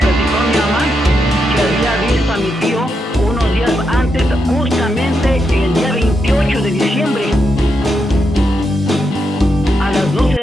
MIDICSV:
0, 0, Header, 1, 5, 480
1, 0, Start_track
1, 0, Tempo, 521286
1, 18, Time_signature, 4, 2, 24, 8
1, 9545, End_track
2, 0, Start_track
2, 0, Title_t, "Clean electric guitar"
2, 0, Program_c, 0, 27
2, 1936, Note_on_c, 0, 45, 70
2, 2162, Note_on_c, 0, 52, 70
2, 2419, Note_on_c, 0, 57, 72
2, 2660, Note_on_c, 0, 60, 69
2, 2894, Note_on_c, 0, 64, 74
2, 3121, Note_off_c, 0, 60, 0
2, 3132, Note_on_c, 0, 60, 66
2, 3135, Note_off_c, 0, 45, 0
2, 3371, Note_off_c, 0, 57, 0
2, 3382, Note_on_c, 0, 57, 80
2, 3602, Note_off_c, 0, 60, 0
2, 3613, Note_on_c, 0, 60, 66
2, 3854, Note_off_c, 0, 60, 0
2, 3859, Note_off_c, 0, 57, 0
2, 3859, Note_on_c, 0, 40, 70
2, 4097, Note_off_c, 0, 52, 0
2, 4101, Note_on_c, 0, 52, 63
2, 4335, Note_on_c, 0, 56, 67
2, 4580, Note_on_c, 0, 59, 68
2, 4815, Note_off_c, 0, 64, 0
2, 4819, Note_on_c, 0, 64, 74
2, 5049, Note_off_c, 0, 59, 0
2, 5058, Note_off_c, 0, 40, 0
2, 5060, Note_on_c, 0, 59, 67
2, 5273, Note_off_c, 0, 56, 0
2, 5284, Note_on_c, 0, 56, 74
2, 5299, Note_off_c, 0, 52, 0
2, 5522, Note_off_c, 0, 59, 0
2, 5533, Note_on_c, 0, 59, 65
2, 5769, Note_on_c, 0, 49, 70
2, 5771, Note_off_c, 0, 56, 0
2, 5775, Note_off_c, 0, 59, 0
2, 5779, Note_off_c, 0, 64, 0
2, 6013, Note_on_c, 0, 52, 71
2, 6255, Note_on_c, 0, 56, 69
2, 6491, Note_on_c, 0, 61, 74
2, 6731, Note_on_c, 0, 64, 78
2, 6950, Note_off_c, 0, 61, 0
2, 6961, Note_on_c, 0, 61, 71
2, 6975, Note_off_c, 0, 49, 0
2, 7186, Note_off_c, 0, 56, 0
2, 7197, Note_on_c, 0, 56, 73
2, 7217, Note_off_c, 0, 52, 0
2, 7445, Note_off_c, 0, 61, 0
2, 7456, Note_on_c, 0, 61, 68
2, 7688, Note_off_c, 0, 56, 0
2, 7696, Note_off_c, 0, 64, 0
2, 7697, Note_on_c, 0, 43, 79
2, 7698, Note_off_c, 0, 61, 0
2, 7930, Note_on_c, 0, 55, 68
2, 8172, Note_on_c, 0, 59, 72
2, 8415, Note_on_c, 0, 62, 67
2, 8661, Note_on_c, 0, 67, 70
2, 8886, Note_off_c, 0, 62, 0
2, 8897, Note_on_c, 0, 62, 64
2, 8900, Note_off_c, 0, 43, 0
2, 9128, Note_off_c, 0, 59, 0
2, 9136, Note_off_c, 0, 55, 0
2, 9139, Note_on_c, 0, 59, 74
2, 9372, Note_off_c, 0, 62, 0
2, 9383, Note_on_c, 0, 62, 72
2, 9545, Note_off_c, 0, 59, 0
2, 9545, Note_off_c, 0, 62, 0
2, 9545, Note_off_c, 0, 67, 0
2, 9545, End_track
3, 0, Start_track
3, 0, Title_t, "Distorted electric guitar"
3, 0, Program_c, 1, 30
3, 0, Note_on_c, 1, 50, 102
3, 4, Note_on_c, 1, 57, 97
3, 9, Note_on_c, 1, 62, 102
3, 219, Note_off_c, 1, 50, 0
3, 222, Note_off_c, 1, 57, 0
3, 230, Note_on_c, 1, 50, 91
3, 233, Note_off_c, 1, 62, 0
3, 233, Note_on_c, 1, 57, 98
3, 244, Note_on_c, 1, 62, 93
3, 460, Note_off_c, 1, 50, 0
3, 465, Note_off_c, 1, 57, 0
3, 469, Note_off_c, 1, 62, 0
3, 471, Note_on_c, 1, 50, 99
3, 476, Note_on_c, 1, 57, 106
3, 480, Note_on_c, 1, 62, 102
3, 710, Note_off_c, 1, 50, 0
3, 715, Note_off_c, 1, 62, 0
3, 719, Note_off_c, 1, 57, 0
3, 721, Note_on_c, 1, 50, 83
3, 726, Note_on_c, 1, 62, 95
3, 730, Note_on_c, 1, 57, 96
3, 945, Note_off_c, 1, 50, 0
3, 952, Note_off_c, 1, 57, 0
3, 956, Note_on_c, 1, 50, 101
3, 959, Note_off_c, 1, 62, 0
3, 964, Note_on_c, 1, 57, 110
3, 970, Note_on_c, 1, 62, 112
3, 1188, Note_off_c, 1, 50, 0
3, 1191, Note_off_c, 1, 62, 0
3, 1194, Note_off_c, 1, 57, 0
3, 1199, Note_on_c, 1, 50, 87
3, 1202, Note_on_c, 1, 62, 96
3, 1205, Note_on_c, 1, 57, 86
3, 1435, Note_off_c, 1, 50, 0
3, 1439, Note_off_c, 1, 57, 0
3, 1446, Note_on_c, 1, 50, 119
3, 1448, Note_off_c, 1, 62, 0
3, 1450, Note_on_c, 1, 57, 107
3, 1459, Note_on_c, 1, 62, 113
3, 1670, Note_off_c, 1, 50, 0
3, 1676, Note_off_c, 1, 62, 0
3, 1679, Note_off_c, 1, 57, 0
3, 1681, Note_on_c, 1, 50, 84
3, 1687, Note_on_c, 1, 62, 81
3, 1690, Note_on_c, 1, 57, 95
3, 1913, Note_off_c, 1, 50, 0
3, 1914, Note_off_c, 1, 57, 0
3, 1916, Note_off_c, 1, 62, 0
3, 1917, Note_on_c, 1, 45, 81
3, 1921, Note_on_c, 1, 52, 89
3, 1925, Note_on_c, 1, 57, 104
3, 2144, Note_off_c, 1, 45, 0
3, 2153, Note_off_c, 1, 52, 0
3, 2155, Note_off_c, 1, 57, 0
3, 2155, Note_on_c, 1, 45, 69
3, 2162, Note_on_c, 1, 52, 70
3, 2380, Note_off_c, 1, 45, 0
3, 2384, Note_off_c, 1, 52, 0
3, 2404, Note_on_c, 1, 45, 67
3, 2409, Note_on_c, 1, 52, 86
3, 2625, Note_off_c, 1, 45, 0
3, 2627, Note_off_c, 1, 52, 0
3, 2638, Note_on_c, 1, 45, 91
3, 2647, Note_on_c, 1, 52, 93
3, 2654, Note_on_c, 1, 57, 81
3, 2871, Note_off_c, 1, 45, 0
3, 2876, Note_off_c, 1, 52, 0
3, 2880, Note_off_c, 1, 57, 0
3, 2893, Note_on_c, 1, 52, 79
3, 2895, Note_on_c, 1, 45, 67
3, 3109, Note_off_c, 1, 52, 0
3, 3110, Note_off_c, 1, 45, 0
3, 3126, Note_on_c, 1, 45, 78
3, 3131, Note_on_c, 1, 52, 82
3, 3141, Note_on_c, 1, 57, 97
3, 3346, Note_off_c, 1, 45, 0
3, 3354, Note_off_c, 1, 52, 0
3, 3357, Note_on_c, 1, 45, 72
3, 3363, Note_off_c, 1, 57, 0
3, 3365, Note_on_c, 1, 52, 96
3, 3582, Note_off_c, 1, 45, 0
3, 3586, Note_off_c, 1, 52, 0
3, 3603, Note_on_c, 1, 45, 66
3, 3606, Note_on_c, 1, 52, 83
3, 3825, Note_off_c, 1, 45, 0
3, 3826, Note_off_c, 1, 52, 0
3, 3837, Note_on_c, 1, 40, 89
3, 3848, Note_on_c, 1, 47, 87
3, 3853, Note_on_c, 1, 52, 85
3, 4072, Note_off_c, 1, 40, 0
3, 4077, Note_off_c, 1, 47, 0
3, 4079, Note_off_c, 1, 52, 0
3, 4096, Note_on_c, 1, 40, 72
3, 4101, Note_on_c, 1, 47, 80
3, 4312, Note_off_c, 1, 40, 0
3, 4314, Note_off_c, 1, 47, 0
3, 4331, Note_on_c, 1, 40, 72
3, 4338, Note_on_c, 1, 47, 83
3, 4549, Note_off_c, 1, 40, 0
3, 4553, Note_off_c, 1, 47, 0
3, 4564, Note_on_c, 1, 40, 94
3, 4573, Note_on_c, 1, 47, 82
3, 4576, Note_on_c, 1, 52, 91
3, 4796, Note_off_c, 1, 40, 0
3, 4800, Note_off_c, 1, 47, 0
3, 4801, Note_off_c, 1, 52, 0
3, 4818, Note_on_c, 1, 40, 78
3, 4818, Note_on_c, 1, 47, 90
3, 5031, Note_off_c, 1, 40, 0
3, 5033, Note_off_c, 1, 47, 0
3, 5042, Note_on_c, 1, 40, 79
3, 5050, Note_on_c, 1, 47, 90
3, 5060, Note_on_c, 1, 52, 92
3, 5275, Note_off_c, 1, 40, 0
3, 5279, Note_off_c, 1, 47, 0
3, 5284, Note_off_c, 1, 52, 0
3, 5285, Note_on_c, 1, 40, 85
3, 5288, Note_on_c, 1, 47, 95
3, 5507, Note_off_c, 1, 40, 0
3, 5509, Note_off_c, 1, 47, 0
3, 5534, Note_on_c, 1, 40, 71
3, 5539, Note_on_c, 1, 47, 74
3, 5751, Note_off_c, 1, 47, 0
3, 5752, Note_off_c, 1, 40, 0
3, 5754, Note_on_c, 1, 56, 91
3, 5755, Note_on_c, 1, 49, 82
3, 5764, Note_on_c, 1, 61, 96
3, 5991, Note_off_c, 1, 56, 0
3, 5992, Note_off_c, 1, 49, 0
3, 5996, Note_off_c, 1, 61, 0
3, 6005, Note_on_c, 1, 56, 73
3, 6009, Note_on_c, 1, 49, 69
3, 6228, Note_off_c, 1, 56, 0
3, 6229, Note_off_c, 1, 49, 0
3, 6248, Note_on_c, 1, 49, 70
3, 6253, Note_on_c, 1, 56, 76
3, 6467, Note_off_c, 1, 49, 0
3, 6472, Note_off_c, 1, 56, 0
3, 6478, Note_on_c, 1, 49, 86
3, 6488, Note_on_c, 1, 56, 90
3, 6490, Note_on_c, 1, 61, 106
3, 6714, Note_off_c, 1, 49, 0
3, 6719, Note_off_c, 1, 56, 0
3, 6720, Note_off_c, 1, 61, 0
3, 6737, Note_on_c, 1, 49, 82
3, 6743, Note_on_c, 1, 56, 84
3, 6954, Note_off_c, 1, 49, 0
3, 6957, Note_off_c, 1, 56, 0
3, 6968, Note_on_c, 1, 49, 81
3, 6977, Note_on_c, 1, 56, 85
3, 6981, Note_on_c, 1, 61, 91
3, 7199, Note_off_c, 1, 49, 0
3, 7204, Note_off_c, 1, 56, 0
3, 7206, Note_off_c, 1, 61, 0
3, 7213, Note_on_c, 1, 49, 86
3, 7218, Note_on_c, 1, 56, 90
3, 7432, Note_off_c, 1, 49, 0
3, 7435, Note_off_c, 1, 56, 0
3, 7448, Note_on_c, 1, 49, 65
3, 7452, Note_on_c, 1, 56, 81
3, 7670, Note_off_c, 1, 49, 0
3, 7672, Note_off_c, 1, 56, 0
3, 7683, Note_on_c, 1, 43, 84
3, 7683, Note_on_c, 1, 50, 91
3, 7696, Note_on_c, 1, 55, 104
3, 7905, Note_off_c, 1, 43, 0
3, 7907, Note_off_c, 1, 50, 0
3, 7916, Note_on_c, 1, 43, 70
3, 7919, Note_on_c, 1, 50, 71
3, 7924, Note_off_c, 1, 55, 0
3, 8144, Note_off_c, 1, 43, 0
3, 8145, Note_off_c, 1, 50, 0
3, 8158, Note_on_c, 1, 50, 80
3, 8159, Note_on_c, 1, 43, 73
3, 8372, Note_off_c, 1, 43, 0
3, 8383, Note_off_c, 1, 50, 0
3, 8384, Note_on_c, 1, 43, 82
3, 8394, Note_on_c, 1, 50, 86
3, 8394, Note_on_c, 1, 55, 89
3, 8621, Note_off_c, 1, 43, 0
3, 8626, Note_off_c, 1, 50, 0
3, 8632, Note_on_c, 1, 43, 76
3, 8633, Note_off_c, 1, 55, 0
3, 8637, Note_on_c, 1, 50, 79
3, 8862, Note_off_c, 1, 43, 0
3, 8865, Note_off_c, 1, 50, 0
3, 8874, Note_on_c, 1, 43, 85
3, 8884, Note_on_c, 1, 50, 86
3, 8896, Note_on_c, 1, 55, 100
3, 9113, Note_off_c, 1, 43, 0
3, 9118, Note_off_c, 1, 50, 0
3, 9124, Note_off_c, 1, 55, 0
3, 9128, Note_on_c, 1, 43, 75
3, 9136, Note_on_c, 1, 50, 87
3, 9351, Note_off_c, 1, 43, 0
3, 9355, Note_off_c, 1, 50, 0
3, 9362, Note_on_c, 1, 43, 65
3, 9365, Note_on_c, 1, 50, 75
3, 9545, Note_off_c, 1, 43, 0
3, 9545, Note_off_c, 1, 50, 0
3, 9545, End_track
4, 0, Start_track
4, 0, Title_t, "Tine electric piano"
4, 0, Program_c, 2, 4
4, 15, Note_on_c, 2, 38, 114
4, 972, Note_on_c, 2, 36, 97
4, 974, Note_off_c, 2, 38, 0
4, 1437, Note_on_c, 2, 35, 83
4, 1453, Note_off_c, 2, 36, 0
4, 1661, Note_off_c, 2, 35, 0
4, 1677, Note_on_c, 2, 33, 79
4, 1900, Note_off_c, 2, 33, 0
4, 1925, Note_on_c, 2, 33, 94
4, 2118, Note_off_c, 2, 33, 0
4, 2893, Note_on_c, 2, 33, 103
4, 3083, Note_off_c, 2, 33, 0
4, 3133, Note_on_c, 2, 33, 71
4, 3513, Note_off_c, 2, 33, 0
4, 3616, Note_on_c, 2, 39, 91
4, 3805, Note_off_c, 2, 39, 0
4, 3859, Note_on_c, 2, 40, 96
4, 4426, Note_off_c, 2, 40, 0
4, 4566, Note_on_c, 2, 40, 97
4, 4760, Note_off_c, 2, 40, 0
4, 4823, Note_on_c, 2, 40, 93
4, 5058, Note_on_c, 2, 52, 78
4, 5060, Note_off_c, 2, 40, 0
4, 5437, Note_off_c, 2, 52, 0
4, 5541, Note_on_c, 2, 40, 76
4, 5729, Note_off_c, 2, 40, 0
4, 5780, Note_on_c, 2, 37, 102
4, 5969, Note_off_c, 2, 37, 0
4, 6740, Note_on_c, 2, 37, 105
4, 6929, Note_off_c, 2, 37, 0
4, 6981, Note_on_c, 2, 37, 87
4, 7360, Note_off_c, 2, 37, 0
4, 7465, Note_on_c, 2, 40, 91
4, 7652, Note_off_c, 2, 40, 0
4, 7696, Note_on_c, 2, 43, 97
4, 8266, Note_off_c, 2, 43, 0
4, 8421, Note_on_c, 2, 43, 96
4, 8610, Note_off_c, 2, 43, 0
4, 8655, Note_on_c, 2, 43, 88
4, 8898, Note_off_c, 2, 43, 0
4, 8902, Note_on_c, 2, 55, 83
4, 9281, Note_off_c, 2, 55, 0
4, 9385, Note_on_c, 2, 43, 80
4, 9545, Note_off_c, 2, 43, 0
4, 9545, End_track
5, 0, Start_track
5, 0, Title_t, "Drums"
5, 9, Note_on_c, 9, 51, 86
5, 16, Note_on_c, 9, 36, 97
5, 101, Note_off_c, 9, 51, 0
5, 108, Note_off_c, 9, 36, 0
5, 251, Note_on_c, 9, 51, 72
5, 343, Note_off_c, 9, 51, 0
5, 489, Note_on_c, 9, 51, 108
5, 498, Note_on_c, 9, 38, 127
5, 581, Note_off_c, 9, 51, 0
5, 590, Note_off_c, 9, 38, 0
5, 732, Note_on_c, 9, 51, 82
5, 824, Note_off_c, 9, 51, 0
5, 966, Note_on_c, 9, 51, 100
5, 973, Note_on_c, 9, 36, 116
5, 1058, Note_off_c, 9, 51, 0
5, 1065, Note_off_c, 9, 36, 0
5, 1207, Note_on_c, 9, 51, 88
5, 1299, Note_off_c, 9, 51, 0
5, 1441, Note_on_c, 9, 51, 113
5, 1450, Note_on_c, 9, 38, 110
5, 1533, Note_off_c, 9, 51, 0
5, 1542, Note_off_c, 9, 38, 0
5, 1680, Note_on_c, 9, 51, 73
5, 1772, Note_off_c, 9, 51, 0
5, 1916, Note_on_c, 9, 49, 101
5, 1930, Note_on_c, 9, 36, 87
5, 2008, Note_off_c, 9, 49, 0
5, 2022, Note_off_c, 9, 36, 0
5, 2166, Note_on_c, 9, 46, 53
5, 2258, Note_off_c, 9, 46, 0
5, 2405, Note_on_c, 9, 46, 67
5, 2414, Note_on_c, 9, 38, 105
5, 2497, Note_off_c, 9, 46, 0
5, 2507, Note_off_c, 9, 38, 0
5, 2650, Note_on_c, 9, 46, 54
5, 2742, Note_off_c, 9, 46, 0
5, 2891, Note_on_c, 9, 46, 69
5, 2896, Note_on_c, 9, 36, 76
5, 2983, Note_off_c, 9, 46, 0
5, 2988, Note_off_c, 9, 36, 0
5, 3134, Note_on_c, 9, 46, 49
5, 3137, Note_on_c, 9, 36, 87
5, 3226, Note_off_c, 9, 46, 0
5, 3229, Note_off_c, 9, 36, 0
5, 3373, Note_on_c, 9, 46, 72
5, 3383, Note_on_c, 9, 38, 110
5, 3466, Note_off_c, 9, 46, 0
5, 3475, Note_off_c, 9, 38, 0
5, 3620, Note_on_c, 9, 36, 77
5, 3627, Note_on_c, 9, 46, 49
5, 3712, Note_off_c, 9, 36, 0
5, 3719, Note_off_c, 9, 46, 0
5, 3859, Note_on_c, 9, 46, 59
5, 3860, Note_on_c, 9, 36, 100
5, 3951, Note_off_c, 9, 46, 0
5, 3952, Note_off_c, 9, 36, 0
5, 4098, Note_on_c, 9, 46, 47
5, 4190, Note_off_c, 9, 46, 0
5, 4333, Note_on_c, 9, 46, 72
5, 4342, Note_on_c, 9, 38, 105
5, 4425, Note_off_c, 9, 46, 0
5, 4434, Note_off_c, 9, 38, 0
5, 4576, Note_on_c, 9, 46, 53
5, 4669, Note_off_c, 9, 46, 0
5, 4714, Note_on_c, 9, 38, 32
5, 4806, Note_off_c, 9, 38, 0
5, 4816, Note_on_c, 9, 46, 76
5, 4819, Note_on_c, 9, 36, 85
5, 4908, Note_off_c, 9, 46, 0
5, 4911, Note_off_c, 9, 36, 0
5, 4952, Note_on_c, 9, 38, 31
5, 5044, Note_off_c, 9, 38, 0
5, 5053, Note_on_c, 9, 46, 57
5, 5058, Note_on_c, 9, 36, 92
5, 5145, Note_off_c, 9, 46, 0
5, 5150, Note_off_c, 9, 36, 0
5, 5294, Note_on_c, 9, 46, 77
5, 5303, Note_on_c, 9, 38, 113
5, 5386, Note_off_c, 9, 46, 0
5, 5395, Note_off_c, 9, 38, 0
5, 5541, Note_on_c, 9, 36, 80
5, 5542, Note_on_c, 9, 46, 59
5, 5633, Note_off_c, 9, 36, 0
5, 5634, Note_off_c, 9, 46, 0
5, 5779, Note_on_c, 9, 46, 69
5, 5781, Note_on_c, 9, 36, 93
5, 5871, Note_off_c, 9, 46, 0
5, 5873, Note_off_c, 9, 36, 0
5, 6027, Note_on_c, 9, 46, 52
5, 6119, Note_off_c, 9, 46, 0
5, 6258, Note_on_c, 9, 46, 77
5, 6267, Note_on_c, 9, 38, 105
5, 6350, Note_off_c, 9, 46, 0
5, 6359, Note_off_c, 9, 38, 0
5, 6500, Note_on_c, 9, 46, 59
5, 6592, Note_off_c, 9, 46, 0
5, 6639, Note_on_c, 9, 38, 30
5, 6731, Note_off_c, 9, 38, 0
5, 6745, Note_on_c, 9, 36, 84
5, 6750, Note_on_c, 9, 46, 68
5, 6837, Note_off_c, 9, 36, 0
5, 6842, Note_off_c, 9, 46, 0
5, 6986, Note_on_c, 9, 36, 84
5, 6989, Note_on_c, 9, 46, 55
5, 7078, Note_off_c, 9, 36, 0
5, 7081, Note_off_c, 9, 46, 0
5, 7226, Note_on_c, 9, 46, 77
5, 7235, Note_on_c, 9, 38, 100
5, 7318, Note_off_c, 9, 46, 0
5, 7327, Note_off_c, 9, 38, 0
5, 7463, Note_on_c, 9, 36, 78
5, 7467, Note_on_c, 9, 46, 52
5, 7555, Note_off_c, 9, 36, 0
5, 7559, Note_off_c, 9, 46, 0
5, 7696, Note_on_c, 9, 46, 63
5, 7701, Note_on_c, 9, 36, 94
5, 7788, Note_off_c, 9, 46, 0
5, 7793, Note_off_c, 9, 36, 0
5, 7941, Note_on_c, 9, 46, 53
5, 8033, Note_off_c, 9, 46, 0
5, 8182, Note_on_c, 9, 46, 83
5, 8191, Note_on_c, 9, 38, 105
5, 8274, Note_off_c, 9, 46, 0
5, 8283, Note_off_c, 9, 38, 0
5, 8427, Note_on_c, 9, 46, 59
5, 8519, Note_off_c, 9, 46, 0
5, 8659, Note_on_c, 9, 46, 70
5, 8661, Note_on_c, 9, 36, 84
5, 8751, Note_off_c, 9, 46, 0
5, 8753, Note_off_c, 9, 36, 0
5, 8902, Note_on_c, 9, 36, 85
5, 8904, Note_on_c, 9, 46, 57
5, 8994, Note_off_c, 9, 36, 0
5, 8996, Note_off_c, 9, 46, 0
5, 9146, Note_on_c, 9, 46, 84
5, 9155, Note_on_c, 9, 38, 108
5, 9238, Note_off_c, 9, 46, 0
5, 9247, Note_off_c, 9, 38, 0
5, 9382, Note_on_c, 9, 46, 60
5, 9383, Note_on_c, 9, 36, 85
5, 9474, Note_off_c, 9, 46, 0
5, 9475, Note_off_c, 9, 36, 0
5, 9545, End_track
0, 0, End_of_file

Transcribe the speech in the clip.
platicó a mi mamá que había visto a mi tío unos días antes, justamente el día 28 de diciembre, Ajá. a las 12 de